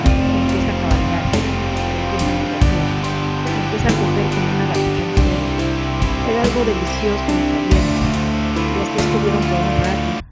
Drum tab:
CC |------|------|------|x-----|
RD |xxxxxx|xxxxxx|xxxxxx|-xxxxx|
SD |---o--|---o--|---o--|---o--|
BD |o-o---|o-----|o-o---|o-----|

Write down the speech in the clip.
y empieza a cabalgar y empiezan a coger y empieza a coger como una gatita en celo. Era algo delicioso y caliente. Y así estuvieron por un rato,